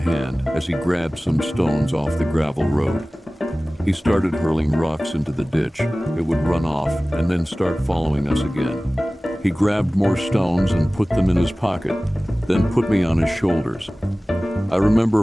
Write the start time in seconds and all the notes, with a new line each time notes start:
0.06 C4 E4 A#4 D5
0.33 C2, muted clean electric guitar stroke
0.46 C4 E4 A#4 E5
0.59 muted clean electric guitar stroke
0.73 C4 E4 A#4 D5
0.85 muted clean electric guitar stroke
1.00 muted clean electric guitar stroke
1.13 muted clean electric guitar stroke, muted fingered electric bass stroke
1.27 C3, muted clean electric guitar stroke
1.39 C4 E4 A#4 D5
1.53 A#2, muted clean electric guitar stroke
1.66 C4 E4 A#4 D5
1.81 C3
1.93 muted clean electric guitar stroke
2.06 E2 C4 E4 A#4 D5
2.19 D#2 A#3 F4 G4 D5
2.33 muted clean electric guitar stroke
2.46 muted clean electric guitar stroke
2.60 F2 A#3 F4 G4 D#5
2.73 F2, muted clean electric guitar stroke
2.87 A#3 F4 G4 D5
3.00 muted clean electric guitar stroke
3.14 muted clean electric guitar stroke
3.27 muted clean electric guitar stroke
3.41 A#3 F4 G4 D5
3.53 D#2, muted clean electric guitar stroke
3.67 muted clean electric guitar stroke
3.80 F2, muted clean electric guitar stroke
3.93 muted clean electric guitar stroke
4.06 E2 A#3 F4 G4 D5
4.20 muted clean electric guitar stroke
4.32 A#3 F4 G4 D5
4.59 D#2, muted clean electric guitar stroke
4.73 A#3 F4 G4 D#5
4.86 muted clean electric guitar stroke
5.00 A#3 F4 G4 D5
5.13 muted clean electric guitar stroke
5.27 muted clean electric guitar stroke
5.39 muted clean electric guitar stroke, muted fingered electric bass stroke
5.53 D#3, muted clean electric guitar stroke
5.79 A#2 A#3 F4 G4 D5
5.92 A#3 F4 G4 D5
6.06 D#3
6.18 muted clean electric guitar stroke
6.32 C#2 A#3 F4 G4 D5
6.44 C2 C4 E4 A#4 D5
6.59 muted clean electric guitar stroke
6.71 muted clean electric guitar stroke
6.86 D2 C4 E4 A#4 E5
6.98 D2, muted clean electric guitar stroke
7.12 C4 E4 A#4 D5
7.25 muted clean electric guitar stroke
7.39 muted clean electric guitar stroke
7.52 muted clean electric guitar stroke
7.65 C4 E4 A#4 D5
7.78 C2, muted clean electric guitar stroke
7.92 muted clean electric guitar stroke
8.04 D2, muted clean electric guitar stroke
8.18 muted clean electric guitar stroke
8.30 C#2 C4 E4 A#4 D5
8.44 muted clean electric guitar stroke
8.57 C4 E4 A#4 D5
8.84 C2, muted clean electric guitar stroke
8.98 C4 E4 A#4 E5
9.10 muted clean electric guitar stroke
9.24 C4 E4 A#4 D5
9.36 muted clean electric guitar stroke
9.50 muted clean electric guitar stroke
9.63 muted clean electric guitar stroke, muted fingered electric bass stroke
9.78 C3, muted clean electric guitar stroke
10.04 A#2 C4 E4 A#4 D5
10.17 C4 E4 A#4 D5
10.31 C3
10.43 muted clean electric guitar stroke
10.57 G#1 C4 E4 A#4 D5
10.70 G1 A#3 F4 A4 D5
10.84 muted clean electric guitar stroke
10.96 muted clean electric guitar stroke
11.11 A#1 A#3 F4 A4 E5
11.23 A#1, muted clean electric guitar stroke
11.36 A#3 F4 A4 D5
11.49 muted clean electric guitar stroke
11.64 muted clean electric guitar stroke
11.76 muted clean electric guitar stroke
11.90 A#3 F4 A4 D5
12.02 G1, muted clean electric guitar stroke
12.16 muted clean electric guitar stroke
12.28 A#1, muted clean electric guitar stroke
12.43 muted clean electric guitar stroke
12.55 G#1 A#3 F4 A4 D5
12.69 muted clean electric guitar stroke
12.81 A#3 F4 A4 D5
13.08 G1, muted clean electric guitar stroke
13.22 A#3 F4 A4 E5
13.35 muted clean electric guitar stroke
13.49 A#3 F4 A4 D5
13.61 muted clean electric guitar stroke
13.75 muted clean electric guitar stroke
13.88 muted clean electric guitar stroke, muted fingered electric bass stroke
14.03 G2, muted clean electric guitar stroke
14.29 F2 A#3 F4 A4 D5
14.41 A#3 F4 A4 D5
14.56 G2
14.68 muted clean electric guitar stroke
14.82 G#1 A#3 F4 A4 D5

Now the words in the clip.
hand as he grabbed some stones off the gravel road. He started hurling rocks into the ditch. It would run off and then start following us again. He grabbed more stones and put them in his pocket, then put me on his shoulders. I remember